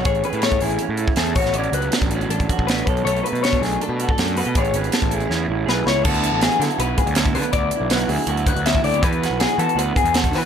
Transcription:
<<
  \new Staff \with { instrumentName = "Clean electric guitar" } { \time 4/4 \key d \lydian \tempo 4 = 161 cis''8 b'8 cis''8 gis'8 r4 a'8 cis''8 | d''8 b'8 a'8 fis'8 a'4 b'8 cis''8 | cis''8 b'8 cis''8 gis'8 a'4 a'8 b'8 | cis''8 b'8 a'8 gis'8 r4 b'8 cis''8 |
a'4 gis'8 a'8 b'8 gis'8 a'8 b'8 | d''4 b'8 gis'8 a'8 b'8 e''8 d''8 | b'4 gis'8 a'8 b'8 gis'8 a'8 b'8 | }
  \new Staff \with { instrumentName = "Clean electric guitar" } { \time 4/4 \key d \lydian << { gis'8 cis'4 e'8 cis'8 e'8 gis'8 fis'8 | cis'4 d'8 cis'8 d'8 fis'8 d'8 a'8 | a4 d'8 a8 d'8 fis'16 a'16 d'8 fis'16 a'16 | gis'8 cis'4 e'8 cis'8 e'8 gis'8 e'8 |
<fis b e' fis'>8 e'8 fis'8 e'8 fis'4 cis'16 e'16 b8 | r8 e'8 fis'8 e'8 fis'4 cis'16 e'16 a16 b16 | r8 fis'8 fis'8 fis'8 fis'4 fis'4 | } \\ { <a, e>4 e2~ e8 a,8~ | a,8 fis2. b,8~ | b,8 fis2. b,8 | a,4 e2. |
d4. fis4 a,4. | d4. fis4 a,4. | e4. b4 b,4. | } >> }
  \new Staff \with { instrumentName = "Picked electric bass" } { \clef bass \time 4/4 \key d \lydian a,,8 r16 a,8. a,,8 r16 a,8 r16 e,8 a,,8~ | a,,8 cis,8 r16 a,,8. a,,8 r16 a,,8. b,,8 | b,,8 r16 b,8. b,,8 r16 b,8 r16 fis,8. b,16 | a,,8 gis,,8 r16 a,,8. e,8 a,,8 b,,8 cis,8 |
d,8. a,,8 r16 d16 r16 b,,8 r16 d,8. d16 r16 | d,8 r16 b,,8. d,16 r16 d,8. d,8. d,8 | e,8. b,,8 r16 e16 r16 d,8 r16 e,8. e16 r16 | }
  \new DrumStaff \with { instrumentName = "Drums" } \drummode { \time 4/4 <hh bd>16 hh16 hh16 hh16 <hh sn>16 <hh bd>16 hho16 hh16 hh8 hh16 bd16 <hh sn>16 hh16 <hho bd>16 <hh sn>16 | hh16 hh16 hh16 hh16 <hh sn>16 <hh bd>16 hh16 hh16 hh16 <hh bd>16 <hh bd>16 bd16 <hh sn>16 hh16 <hh bd>16 hh16 | hh16 hh16 hh16 hh16 <hh sn>16 <hh bd>16 <hho sn>16 hh16 hh8 hh16 bd16 <hh sn>16 hh16 hho16 hh16 | <hh bd>16 hh16 hh16 hh16 <hh sn>16 <hh bd>16 hh16 hh16 sn4 sn8 sn8 |
<cymc bd>16 hh16 hh8 <hh sn>16 hh16 <hh sn>16 hh16 hh8 <hh bd>16 hh16 <hh sn>16 <hh bd>16 hho16 hh16 | <hh bd>8 hh8 <hh sn>16 hh16 hho8 hh16 hh16 <hh bd>16 hh16 <hh sn>16 bd16 hho16 hh16 | <hh bd>16 hh16 <hh sn>8 <hh sn>16 hh16 hh16 hh16 hh8 <hh bd>16 hh16 <hh sn>16 <hh bd>16 <hho sn>8 | }
>>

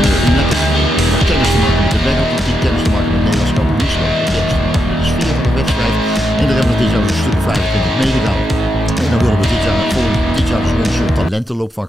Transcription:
<<
  \new Staff \with { instrumentName = "Overdriven electric guitar" } { \time 4/4 \key e \major \tempo 4 = 128 <e, e gis b e' gis'>4 <gis b e' gis'>8 <gis b e' gis'>4 <gis b e' gis'>8 <e, e gis b e' gis'>4 | <e, b, e gis b e'>1 | <e, b, e gis b e'>1 | <a, e a cis' e'>1 |
<a, e a cis' e'>1 | <e, b, e gis b e'>1 | }
  \new Staff \with { instrumentName = "Picked electric bass" } { \clef bass \time 4/4 \key e \major e,,8 e,,8 d,4 e,,8 e,,8 e,,8 e,,8 | e,,4 e,,8 e,,8 e,,8 e,,8 b,,8 d,8 | e,,4 e,,8 e,,8 e,,8 e,,8 b,,8 b,,8 | a,,4 a,,8 a,,8 a,,8 a,,8 e,8 fis,8 |
a,,4 a,,8 a,,8 a,,8 a,,8 e,8 fis,8 | e,,4 e,,8 e,,8 e,,8 e,,8 b,,8 d,8 | }
  \new DrumStaff \with { instrumentName = "Drums" } \drummode { \time 4/4 <hho bd>8 bd8 <hho sn>4 hho8 bd8 hho4 | <hho bd>4 <hho sn>8 bd8 <hho bd>4 <hho sn>8 bd8 | <hho bd>4 <hho sn>8 bd8 <hho bd>4 <hho sn>8 bd8 | <hho bd>4 <hho sn>8 bd8 <hho bd>4 <hho sn>8 bd8 |
<hho bd>4 <hho sn>8 bd8 <hho bd>4 <hho sn>8 bd8 | <hho bd>4 <hho sn>8 bd8 <hho bd>4 <hho sn>8 bd8 | }
>>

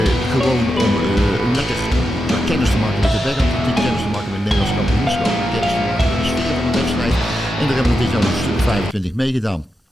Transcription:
<<
  \new Staff \with { instrumentName = "Clean electric guitar" } { \time 4/4 \key a \lydian \tempo 4 = 81 b'8 cis''8 b'2~ b'8 r8 | e''4 gis''4 fis''8. f''8. eis''8 | e''2 r2 | }
  \new Staff \with { instrumentName = "Distorted electric guitar" } { \clef bass \time 4/4 \key a \lydian <e, b, e>4. <a, e a>4 <e, b, e>4 <g, d g>8 | r8 <e, b, e>8 <e, b,>8 r8 <g, d g>8 <e, b, e>8 <ais, eis ais>4 | <e, b, e>4. <a, e a>4 <e, b, e>4 <g, d g>8 | }
  \new Staff \with { instrumentName = "Picked electric bass" } { \clef bass \time 4/4 \key a \lydian e,,4. a,,4 e,,4 g,,8 | r8 e,,8 e,,8 r8 g,,8 e,,8 ais,,4 | e,,4. a,,4 e,,4 g,,8 | }
  \new DrumStaff \with { instrumentName = "Drums" } \drummode { \time 4/4 <bd cymr>8 cymr8 <cymr sn>8 <bd cymr>8 cymr8 <bd cymr>8 <cymr sn>8 <bd cymr>8 | <cymc bd>8 <bd cymr>8 <cymr sn>8 cymr8 <bd cymr>8 <bd cymr>8 <cymr sn>8 cymr8 | <bd cymr>8 cymr8 <cymr sn>8 <cymc bd>8 r8 <bd cymr>8 <cymr sn>8 <bd cymr>8 | }
>>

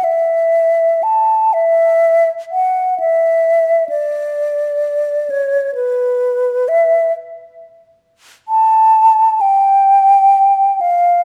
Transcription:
\new Staff \with { instrumentName = "Flute" } { \time 6/8 \key e \mixolydian \tempo 4. = 43 e''4 a''8 e''4 fis''8 | e''4 d''4. cis''8 | b'4 e''8 r4. | \key g \dorian a''4 g''4. f''8 | }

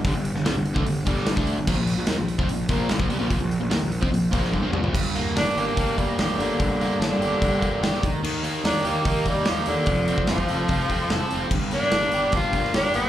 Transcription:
<<
  \new Staff \with { instrumentName = "Tenor saxophone" } { \time 4/4 \key g \minor \tempo 4 = 146 r1 | r1 | r1 | r4 d'8 bes8 bes8 g8 f8 d8~ |
d4 d2. | r4 d'8 bes8 bes8 g8 f8 d8~ | d4 f2. | r8 d'4. f'4 d'8 c'8 | }
  \new Staff \with { instrumentName = "Overdriven electric guitar" } { \clef bass \time 4/4 \key g \minor <g, d>16 <g, d>8 <g, d>16 <c g>16 <g, d>8 <d a>16 <g, d>8 <g, d g>8. <d a d'>8 <g, d>16 | <bes, f>16 <bes, f>8 <bes, f>16 <ees bes>16 <bes, f>8 <f c'>16 <bes, f>8 <bes, f bes>8 <g, d>16 <bes, f>16 <c g>16 <bes, f>16 | <bes, f>16 <bes, f>8 <bes, f>16 <ees bes>16 <bes, f>8 <f c'>16 <bes, f>8 <bes, f bes>8 <g, d>16 <bes, f>16 <c g>16 <bes, f>16 | g,8 bes8 d'8 g'8 d'8 bes8 g'8 bes8 |
g,8 bes8 d'8 g'8 d'8 bes8 g'8 ees8 | ees8 bes8 ees'8 g'8 ees'8 bes8 g'8 bes8 | f8 c'8 f'8 a'8 f'8 c'8 a'8 c'8 | g,8 bes8 d'8 g'8 d'8 bes8 g'8 bes8 | }
  \new Staff \with { instrumentName = "Fingered electric bass" } { \clef bass \time 4/4 \key g \minor g,,16 g,,8 g,,16 c,16 g,,8 d,16 g,,8 g,,8. d,8 g,,16 | bes,,16 bes,,8 bes,,16 ees,16 bes,,8 f,16 bes,,8 bes,,8 g,,16 bes,,16 c,16 bes,,16 | bes,,16 bes,,8 bes,,16 ees,16 bes,,8 f,16 bes,,8 bes,,8 g,,16 bes,,16 c,16 bes,,16 | g,,4 g,,8 g,,8 g,,4 g,,8 g,,8 |
g,,4 g,,8 g,,8 g,,4 g,,8 ees,8 | ees,4 ees,8 ees,8 ees,4 ees,8 ees,8 | f,,4 f,,8 f,,8 f,,4 f,,8 f,,8 | g,,4 g,,8 g,,8 g,,4 g,,8 g,,8 | }
  \new DrumStaff \with { instrumentName = "Drums" } \drummode { \time 4/4 <hho bd>8 hho16 sn16 <hho sn>8 hho16 bd16 hho8 <hho bd>16 sn16 <hho sn>16 bd16 hho8 | <cymc bd>8 hho8 <hho sn>8 hho16 bd16 hho8 <hho bd>8 <hho sn>16 bd16 hho8 | <hho bd>8 hho8 <hho sn>8 hho16 bd16 hho8 <hho bd>16 sn16 bd8 toml16 tomfh16 | <cymc bd>8 hho8 <hho sn>8 hho8 <hho bd>8 <hho bd>8 <hho sn>8 hho8 |
<hho bd>8 hho8 <hho sn>8 hho8 <hho bd>8 <hho bd>8 <hho sn>16 sn16 <hho bd>8 | cymc8 hho8 <hho sn>8 hho8 <hho bd>8 <hho bd>8 <hho sn>8 hho8 | <hho bd>8 hho16 bd16 <hho sn>16 bd16 hho8 <hho bd>8 <hho bd>8 <hho sn>8 hho8 | <cymc bd>8 hho16 sn16 <hho sn>8 hho8 <hho bd>8 <hho bd>16 sn16 <hho sn>8 hho8 | }
>>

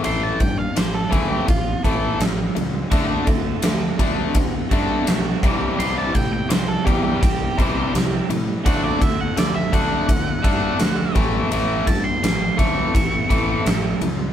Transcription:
<<
  \new Staff \with { instrumentName = "Lead electric guitar" } { \time 4/4 \key d \major \tempo 4 = 84 c'''16 a''16 g''16 f''16 c''16 a'16 gis'16 g'16 f'8 a'8 r4 | r1 | c'''16 a''16 g''16 g''16 c''16 a'16 g'16 g'16 g'8 c''8 r4 | fis''16 d''16 e''16 fis''16 d''16 e''16 fis''2 r8 |
r8 a''16 c'''8. cis'''2~ cis'''8 | }
  \new Staff \with { instrumentName = "Overdriven electric guitar" } { \time 4/4 \key d \major r1 | <d a d' fis'>2~ <d a d' fis'>8 <d a d' fis'>8 <d a d' fis'>8 <c e g c' g'>8~ | <c e g c' g'>2 <c e g c' g'>8 <c e g c' g'>4 r8 | <d a d' fis'>2~ <d a d' fis'>8 <d a d' fis'>8 <d a d' fis'>8 <a, e a cis' e'>8~ |
<a, e a cis' e'>2 <a, e a cis' e'>8 <a, e a cis' e'>4 r8 | }
  \new Staff \with { instrumentName = "Overdriven electric guitar" } { \clef bass \time 4/4 \key d \major <a, e a>8 <a, e>8 <a, e>8 <a, e a>8 <a, e>8 <a, e a>8 <a, e>8 <a, e>8 | <d a d'>8 <d a>8 <d a>8 <d a d'>8 <d a>8 <d a d'>8 <d a>8 <c e g>8 | <c e g>8 <c e>8 <c e>8 <c e g>8 <c e>8 <c e g>8 <c e>8 <c e>8 | <d a d'>8 <d a>8 <d a>8 <d a d'>8 <d a>8 <d a d'>8 <d a>8 <a, e a>8 |
<a, e a>8 <a, e>8 <a, e>8 <a, e a>8 <a, e>8 <a, e a>8 <a, e>8 <a, e>8 | }
  \new Staff \with { instrumentName = "Fingered electric bass" } { \clef bass \time 4/4 \key d \major a,,8 g,8 a,,8 d,8 a,,8 a,,8 a,,8 cis,8 | d,8 d,8 d,8 d,8 d,8 g,8 b,,8 c,8 | c,8 a,8 c,8 e,8 c,8 c,8 c,8 a,8 | d,8 d,8 d,8 d,8 d,8 g,8 d,8 a,,8 |
a,,8 g,8 a,,8 d,8 a,,8 a,,8 a,,8 cis,8 | }
  \new DrumStaff \with { instrumentName = "Drums" } \drummode { \time 4/4 cymr8 <bd cymr>8 <cymr sn>8 <bd cymr>8 <bd cymr>8 <bd cymr>8 <cymr sn>8 cymr8 | <bd cymr>8 <bd cymr>8 <cymr sn>8 <bd cymr>8 <bd cymr>8 <bd cymr>8 <cymr sn>8 <bd cymr>8 | cymr8 <bd cymr>8 <cymr sn>8 <bd cymr>8 <bd cymr>8 <bd cymr>8 <cymr sn>8 cymr8 | <bd cymr>8 <bd cymr>8 <cymr sn>8 <bd cymr>8 <bd cymr>8 <bd cymr>8 <cymr sn>8 <bd cymr>8 |
cymr8 <bd cymr>8 <cymr sn>8 <bd cymr>8 <bd cymr>8 <bd cymr>8 <cymr sn>8 cymr8 | }
>>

